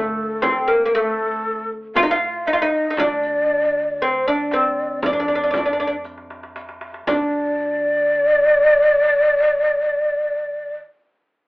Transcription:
0.00 1.95 D2 medium
0.00 0.44 A3 medium
0.00 0.70 A4 medium
0.42 0.69 C4 medium
0.42 riq soft
0.42 darbuka tek medium
0.42 frame drum medium
0.68 0.84 A#3 medium
0.68 0.94 A#4 medium
0.86 0.93 A#3 medium
0.94 1.67 A3 medium
0.94 1.00 A#4 medium
0.99 1.71 A4 medium
1.95 2.94 A1 medium
1.95 2.02 F4 loud
1.95 2.09 F5 medium
1.95 riq medium
1.95 darbuka dum medium
1.95 frame drum medium
2.03 2.10 D#4 medium
2.10 2.47 F4 medium
2.10 2.49 F5 medium
2.47 2.53 D#4 medium
2.47 2.61 D#5 medium
2.47 riq soft
2.47 darbuka ka soft
2.53 2.61 F4 medium
2.61 2.89 D#4 medium
2.61 2.99 D#5 medium
2.90 2.98 D#4 medium
2.97 4.98 D2 medium
2.97 3.97 D4 medium
2.97 3.05 D#5 medium
2.97 riq soft
2.97 darbuka tek medium
2.97 frame drum medium
3.04 4.01 D5 medium
3.23 riq soft
3.23 darbuka ka soft
3.75 darbuka ka soft
4.01 4.27 C4 medium
4.01 4.06 D5 medium
4.05 4.29 C5 medium
4.27 4.53 D4 medium
4.27 5.03 D5 medium
4.27 4.32 D#5 medium
4.51 5.05 C4 medium
4.51 riq soft
4.51 darbuka tek medium
5.02 7.03 F2 medium
5.02 5.11 D4 medium
5.02 5.09 D#5 medium
5.02 riq medium
5.02 frame drum medium
5.02 darbuka dum medium
5.08 6.01 D5 medium
5.13 5.19 D4 medium
5.20 5.26 D4 medium
5.28 5.34 D4 soft
5.35 5.41 D4 medium
5.43 5.49 D4 soft
5.51 5.56 D4 medium
5.51 riq soft
5.51 darbuka tek medium
5.51 frame drum medium
5.57 5.64 D4 soft
5.66 5.71 D4 medium
5.73 5.79 D4 soft
5.80 5.86 D4 medium
5.87 5.94 D4 soft
6.04 riq soft
6.04 darbuka tek soft
6.18 darbuka ka medium
6.30 darbuka tek medium
6.43 darbuka ka medium
6.56 riq soft
6.56 darbuka tek medium
6.69 darbuka ka medium
6.81 darbuka tek medium
6.94 darbuka ka medium
7.07 10.75 D2 medium
7.07 10.75 D4 medium
7.07 10.76 D5 medium
7.07 riq medium
7.07 darbuka dum medium
7.07 frame drum medium

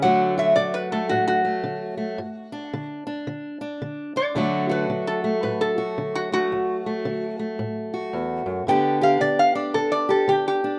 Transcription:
0.02 0.53 D2 medium
0.02 0.56 D3 medium
0.02 2.19 F#3 medium
0.02 0.91 A3 medium
0.02 0.36 F#4 medium
0.02 0.38 F#5 medium
0.38 2.17 F#4 medium
0.38 0.55 E5 medium
0.56 1.07 D3 medium
0.56 0.74 D5 medium
0.74 0.92 B4 medium
0.92 1.43 A3 medium
0.92 1.09 A4 medium
1.09 1.61 A2 medium
1.09 1.26 F#4 medium
1.28 2.86 F#4 medium
1.45 1.96 A3 medium
1.64 2.14 D3 medium
1.97 2.19 A3 medium
2.18 2.69 G2 medium
2.52 3.06 D4 medium
2.74 3.23 D3 medium
3.07 3.61 D4 medium
3.27 3.77 D3 medium
3.61 4.16 D4 medium
3.82 4.31 D3 medium
4.16 4.37 D4 medium
4.16 4.69 D5 medium
4.35 4.85 D2 medium
4.35 4.89 D3 medium
4.35 8.68 F#3 medium
4.35 5.24 A3 medium
4.35 4.69 F#4 medium
4.69 5.77 F#4 medium
4.69 5.06 B4 medium
4.90 5.39 D3 medium
5.07 5.42 A4 medium
5.24 6.31 A3 medium
5.43 5.93 A2 medium
5.43 5.61 B4 medium
5.61 6.13 A4 medium
5.78 6.49 F#4 medium
5.98 6.47 D3 medium
6.15 6.32 F#4 medium
6.32 6.85 A3 medium
6.32 7.38 F#4 medium
6.52 7.02 D2 medium
6.86 7.38 A3 medium
7.05 7.55 D3 medium
7.39 8.68 A3 medium
7.59 8.09 A2 medium
7.94 8.65 F#4 medium
8.13 8.46 E2 medium
8.46 8.66 F#2 medium
8.67 9.17 G2 medium
8.67 9.20 D3 medium
8.67 10.79 B3 medium
8.67 9.55 D4 medium
8.67 9.01 G4 medium
8.67 9.03 G5 medium
9.01 10.08 G4 medium
9.01 9.21 F5 medium
9.21 9.71 D3 medium
9.21 9.39 D5 medium
9.39 9.55 F5 medium
9.55 10.64 D4 medium
9.55 9.74 D5 medium
9.74 10.25 D3 medium
9.74 9.92 A4 medium
9.92 10.10 D5 medium
10.09 10.79 G4 medium
10.09 10.28 A4 medium
10.28 10.78 D3 medium
10.28 10.47 G4 medium
10.48 10.79 G4 loud
10.64 10.79 D4 medium

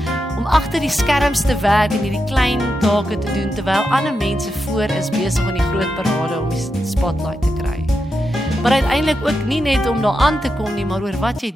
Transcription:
0.00 0.16 D#2 medium
0.00 0.59 G4 medium
0.06 0.33 C4 medium
0.06 2.25 F4 medium
0.06 closed hi-hat medium
0.29 0.50 C2 medium
0.29 closed hi-hat medium
0.53 0.66 C#4 medium
0.53 1.20 G#4 medium
0.53 kick loud
0.53 snare soft
0.53 closed hi-hat medium
0.65 0.85 G#1 medium
0.75 0.89 D#4 medium
0.75 closed hi-hat medium
0.98 1.19 G#1 medium
0.98 1.25 F4 medium
0.98 1.05 A#4 medium
0.98 kick medium
0.98 closed hi-hat medium
1.20 2.36 G#4 medium
1.20 kick medium
1.20 closed hi-hat medium
1.33 1.63 G#1 medium
1.45 1.58 C#4 medium
1.45 kick medium
1.45 snare soft
1.45 closed hi-hat medium
1.67 1.88 D#2 loud
1.67 1.81 D#4 medium
1.67 snare soft
1.67 closed hi-hat medium
1.90 2.04 C4 medium
1.90 snare loud
1.90 closed hi-hat medium
2.02 2.32 G#1 medium
2.14 2.27 D#4 medium
2.14 closed hi-hat medium
2.36 2.77 C#2 loud
2.36 2.53 F3 medium
2.36 2.53 G#3 medium
2.36 2.53 C#4 medium
2.36 2.53 D#4 medium
2.36 2.62 F4 medium
2.36 3.26 G#4 medium
2.36 kick loud
2.36 closed hi-hat medium
2.60 4.44 A#4 medium
2.60 snare soft
2.60 closed hi-hat medium
2.82 3.12 F2 medium
2.82 2.96 G4 medium
2.82 snare loud
2.82 closed hi-hat medium
3.05 3.21 F3 medium
3.05 3.22 G#3 medium
3.05 3.22 C#4 medium
3.05 3.22 D#4 medium
3.05 3.19 F4 medium
3.05 closed hi-hat medium
3.17 3.47 C#2 medium
3.26 3.55 C4 medium
3.26 5.23 G#4 medium
3.26 closed hi-hat medium
3.52 3.72 G#1 medium
3.52 closed hi-hat medium
3.74 3.88 C#4 medium
3.74 4.04 C5 medium
3.74 snare soft
3.74 closed hi-hat medium
3.86 4.06 C#3 medium
3.97 4.11 D#4 medium
3.97 4.89 C#5 medium
3.97 closed hi-hat medium
4.20 4.41 C#2 loud
4.20 4.47 F4 medium
4.20 5.75 D#5 medium
4.20 closed hi-hat medium
4.44 snare soft
4.44 closed hi-hat medium
4.55 4.85 C#2 medium
4.67 4.80 C#4 medium
4.67 closed hi-hat medium
4.89 5.10 C#3 medium
4.89 5.03 D#4 medium
4.89 5.87 C#5 medium
4.89 snare soft
4.89 closed hi-hat medium
5.13 5.26 C#4 medium
5.13 snare loud
5.13 closed hi-hat medium
5.25 5.45 A#1 medium
5.36 5.49 F4 medium
5.36 6.80 F5 loud
5.36 kick medium
5.36 closed hi-hat medium
5.58 5.79 D#2 medium
5.58 5.74 F3 medium
5.58 5.74 G3 medium
5.58 5.75 A#3 medium
5.58 5.75 D#4 medium
5.58 5.85 F4 medium
5.58 7.43 A#4 medium
5.58 kick loud
5.58 closed hi-hat medium
5.81 7.53 C5 medium
5.81 closed hi-hat medium
6.05 6.25 C3 loud
6.05 6.18 G4 medium
6.05 8.32 G4 medium
6.05 snare loud
6.05 closed hi-hat medium
6.27 6.44 F3 medium
6.27 6.44 G3 medium
6.27 6.44 A#3 medium
6.27 6.41 F4 medium
6.27 6.44 F4 medium
6.27 closed hi-hat medium
6.40 6.60 A#1 medium
6.50 6.77 C4 medium
6.50 closed hi-hat medium
6.74 6.94 G2 medium
6.74 snare soft
6.74 closed hi-hat medium
6.96 7.10 C#4 medium
6.96 kick loud
6.96 snare soft
6.96 closed hi-hat medium
7.08 7.28 D#2 medium
7.19 7.32 D#4 medium
7.19 closed hi-hat medium
7.42 7.63 D#2 medium
7.42 7.68 F4 medium
7.42 kick loud
7.42 closed hi-hat medium
7.66 kick medium
7.66 closed hi-hat medium
7.78 8.08 D#2 medium
7.88 8.02 C#4 medium
7.88 kick loud
7.88 snare soft
7.88 closed hi-hat medium
8.12 8.32 A#1 medium
8.12 8.25 D#4 medium
8.12 closed hi-hat medium
8.34 8.48 C#4 medium
8.34 9.27 G#4 medium
8.34 snare medium
8.46 8.77 D#2 medium
8.46 snare medium
8.58 8.71 F4 medium
8.66 snare medium
8.80 8.91 C#2 medium
8.80 9.07 F4 medium
8.80 9.04 A#4 medium
8.80 kick loud
8.80 crash medium
8.93 9.23 C#2 medium
9.04 10.88 A#4 medium
9.04 closed hi-hat medium
9.27 9.58 G#1 medium
9.27 9.41 G4 medium
9.27 9.80 G#4 medium
9.27 snare loud
9.27 closed hi-hat medium
9.51 9.64 F4 medium
9.51 closed hi-hat medium
9.63 9.93 C#2 medium
9.74 10.00 C4 medium
9.74 10.72 G4 medium
9.74 kick medium
9.74 closed hi-hat medium
9.97 10.37 C#3 medium
9.97 closed hi-hat medium
10.19 10.33 C#4 medium
10.19 11.39 F4 medium
10.19 kick loud
10.19 snare soft
10.19 closed hi-hat medium
10.44 10.64 C#2 medium
10.44 10.56 D#4 medium
10.44 closed hi-hat medium
10.66 10.93 F4 medium
10.66 11.39 G#4 medium
10.66 closed hi-hat medium
10.78 10.98 G#1 medium
10.90 closed hi-hat medium
11.12 11.39 C2 medium
11.12 11.26 C#4 medium
11.12 snare soft
11.12 closed hi-hat medium
11.35 closed hi-hat medium

